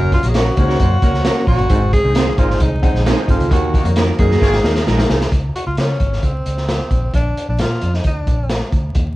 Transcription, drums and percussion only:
0.12 kick medium
0.12 closed hi-hat medium
0.23 closed hi-hat medium
0.34 snare loud
0.34 closed hi-hat medium
0.57 kick medium
0.57 closed hi-hat medium
0.70 snare soft
0.80 kick medium
0.80 closed hi-hat medium
1.02 kick medium
1.02 closed hi-hat medium
1.14 snare soft
1.25 snare loud
1.25 closed hi-hat medium
1.47 kick medium
1.47 open hi-hat soft
1.59 closed hi-hat medium
1.70 kick loud
1.70 closed hi-hat medium
1.93 kick medium
1.93 closed hi-hat medium
2.15 snare loud
2.15 closed hi-hat medium
2.38 kick medium
2.38 closed hi-hat medium
2.51 snare soft
2.60 kick medium
2.60 closed hi-hat medium
2.83 kick medium
2.83 closed hi-hat medium
2.95 snare soft
3.07 snare loud
3.07 closed hi-hat loud
3.28 kick medium
3.28 closed hi-hat medium
3.40 closed hi-hat medium
3.51 kick loud
3.51 closed hi-hat medium
3.74 kick medium
3.74 closed hi-hat medium
3.85 closed hi-hat medium
3.96 snare loud
3.96 closed hi-hat medium
4.18 kick medium
4.18 closed hi-hat medium
4.31 snare soft
4.42 kick medium
4.42 snare medium
4.53 snare medium
4.64 snare medium
4.76 snare medium
4.87 snare medium
4.99 snare medium
5.10 snare loud
5.21 snare medium
5.32 kick loud
5.32 closed hi-hat medium
5.56 closed hi-hat medium
5.77 snare loud
5.77 closed hi-hat medium
6.00 kick medium
6.00 closed hi-hat medium
6.13 snare soft
6.23 kick medium
6.23 closed hi-hat medium
6.46 closed hi-hat medium
6.58 snare soft
6.69 snare loud
6.69 closed hi-hat medium
6.91 kick medium
6.91 closed hi-hat medium
7.14 kick loud
7.14 closed hi-hat medium
7.37 closed hi-hat medium
7.58 snare loud
7.58 closed hi-hat medium
7.81 closed hi-hat medium
7.94 snare soft
8.04 kick medium
8.04 closed hi-hat medium
8.27 kick medium
8.27 closed hi-hat medium
8.50 snare loud
8.50 closed hi-hat medium
8.72 kick medium
8.72 closed hi-hat medium
8.95 kick loud
8.95 closed hi-hat medium

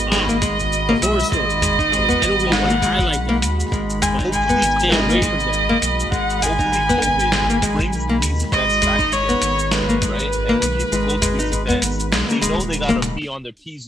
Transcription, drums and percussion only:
0.12 snare medium
0.12 cabasa soft
0.29 cabasa soft
0.42 kick loud
0.42 closed hi-hat medium
0.42 cabasa medium
0.59 cabasa soft
0.72 cabasa soft
1.02 closed hi-hat medium
1.02 cabasa medium
1.20 cabasa soft
1.32 kick loud
1.32 cabasa soft
1.50 cabasa soft
1.62 closed hi-hat medium
1.62 udu loud
1.62 cabasa medium
1.79 kick loud
1.79 cabasa soft
1.93 cabasa soft
2.10 udu loud
2.10 cabasa soft
2.22 kick medium
2.22 closed hi-hat medium
2.22 cabasa medium
2.40 cabasa soft
2.52 snare medium
2.52 cabasa soft
2.70 cabasa soft
2.82 kick medium
2.82 closed hi-hat medium
2.82 cabasa medium
2.99 kick loud
2.99 cabasa soft
3.13 cabasa soft
3.42 closed hi-hat medium
3.42 cabasa medium
3.60 cabasa soft
3.72 kick loud
3.72 cabasa soft
3.90 cabasa soft
4.02 closed hi-hat medium
4.02 udu loud
4.02 cabasa medium
4.19 kick loud
4.19 cabasa soft
4.33 cabasa soft
4.49 udu medium
4.49 cabasa soft
4.62 closed hi-hat medium
4.62 cabasa medium
4.80 cabasa soft
4.92 snare medium
4.92 cabasa soft
5.10 cabasa soft
5.22 kick loud
5.22 closed hi-hat medium
5.22 cabasa medium
5.40 cabasa soft
5.53 cabasa soft
5.82 closed hi-hat medium
5.82 cabasa medium
6.00 cabasa soft
6.12 kick loud
6.12 cabasa soft
6.30 cabasa soft
6.42 closed hi-hat medium
6.42 udu medium
6.42 cabasa medium
6.59 kick loud
6.59 cabasa soft
6.73 cabasa soft
6.89 udu medium
6.89 cabasa soft
7.02 closed hi-hat medium
7.02 cabasa medium
7.19 cabasa soft
7.32 snare medium
7.32 cabasa soft
7.50 cabasa soft
7.62 kick medium
7.62 closed hi-hat medium
7.62 cabasa medium
7.79 kick loud
7.79 cabasa soft
7.93 cabasa soft
8.22 closed hi-hat medium
8.22 cabasa medium
8.40 cabasa soft
8.52 kick loud
8.52 cabasa soft
8.69 cabasa soft
8.82 closed hi-hat loud
8.82 udu loud
8.82 cabasa medium
8.99 kick medium
8.99 cabasa soft
9.12 cabasa soft
9.29 udu medium
9.29 cabasa soft
9.42 closed hi-hat medium
9.42 cabasa medium
9.59 cabasa soft
9.72 snare medium
9.72 cabasa soft
9.89 cabasa soft
10.02 kick loud
10.02 closed hi-hat loud
10.02 cabasa medium
10.19 cabasa soft
10.33 cabasa soft
10.62 closed hi-hat medium
10.62 cabasa medium
10.80 cabasa soft
10.92 cabasa soft
11.09 cabasa soft
11.22 closed hi-hat loud
11.22 udu medium
11.22 cabasa medium
11.39 cabasa soft
11.53 cabasa soft
11.69 udu medium
11.69 cabasa soft
11.82 closed hi-hat medium
11.82 cabasa medium
12.00 cabasa soft
12.12 snare medium
12.12 cabasa soft
12.30 cabasa soft
12.42 closed hi-hat medium
12.42 cabasa medium
12.60 cabasa soft
12.73 cabasa soft
12.89 high tom medium
12.89 cabasa soft
13.02 closed hi-hat medium
13.02 mid tom medium
13.02 cabasa medium

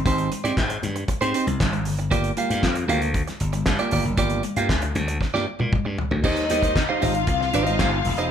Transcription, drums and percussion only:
0.05 kick loud
0.05 closed hi-hat medium
0.05 muted conga soft
0.05 low conga medium
0.18 closed hi-hat soft
0.31 closed hi-hat medium
0.31 high conga medium
0.45 closed hi-hat soft
0.57 kick loud
0.57 snare medium
0.57 clap medium
0.70 closed hi-hat medium
0.83 closed hi-hat medium
0.83 high conga medium
0.83 low conga medium
0.96 closed hi-hat soft
1.08 kick medium
1.08 closed hi-hat medium
1.08 muted conga soft
1.22 closed hi-hat soft
1.34 closed hi-hat medium
1.47 closed hi-hat soft
1.47 high conga medium
1.60 kick loud
1.60 snare loud
1.60 clap medium
1.60 muted conga soft
1.60 high conga medium
1.73 closed hi-hat soft
1.85 open hi-hat medium
1.85 low conga medium
1.99 closed hi-hat soft
2.11 kick loud
2.11 closed hi-hat medium
2.11 low conga medium
2.24 closed hi-hat soft
2.24 muted conga soft
2.37 closed hi-hat medium
2.37 high conga medium
2.51 closed hi-hat medium
2.63 kick medium
2.63 snare medium
2.63 clap medium
2.63 muted conga soft
2.75 closed hi-hat soft
2.75 muted conga soft
2.89 closed hi-hat medium
2.89 high conga medium
2.89 low conga medium
3.02 closed hi-hat soft
3.14 kick medium
3.14 closed hi-hat medium
3.27 snare soft
3.27 closed hi-hat soft
3.27 muted conga soft
3.40 closed hi-hat medium
3.53 closed hi-hat soft
3.53 high conga medium
3.66 kick loud
3.66 snare loud
3.66 clap medium
3.66 muted conga soft
3.66 high conga medium
3.79 closed hi-hat soft
3.79 muted conga soft
3.91 open hi-hat medium
3.91 low conga medium
4.05 closed hi-hat soft
4.17 kick loud
4.17 closed hi-hat medium
4.17 low conga medium
4.30 closed hi-hat soft
4.30 high conga soft
4.43 closed hi-hat medium
4.43 high conga medium
4.56 closed hi-hat medium
4.69 kick medium
4.69 snare medium
4.69 clap medium
4.82 closed hi-hat soft
4.82 muted conga soft
4.95 closed hi-hat medium
4.95 high conga medium
4.95 low conga medium
5.08 closed hi-hat soft
5.21 kick medium
5.21 snare medium
5.21 muted conga soft
5.34 snare soft
5.34 muted conga soft
5.59 high tom medium
5.59 high conga medium
5.72 kick loud
5.72 mid tom medium
5.72 high conga medium
5.98 floor tom medium
5.98 low conga medium
6.11 floor tom medium
6.24 kick loud
6.24 crash medium
6.24 low conga medium
6.37 closed hi-hat soft
6.37 high conga soft
6.50 closed hi-hat medium
6.50 high conga medium
6.63 kick medium
6.63 closed hi-hat medium
6.76 kick medium
6.76 snare medium
6.76 clap medium
6.89 muted conga soft
7.02 open hi-hat medium
7.02 high conga medium
7.02 low conga medium
7.15 closed hi-hat soft
7.27 kick medium
7.27 closed hi-hat medium
7.41 snare soft
7.53 closed hi-hat medium
7.66 closed hi-hat soft
7.66 high conga medium
7.79 kick loud
7.79 snare loud
7.79 clap loud
7.79 high conga medium
7.92 muted conga soft
8.05 open hi-hat medium
8.05 low conga medium
8.18 closed hi-hat soft

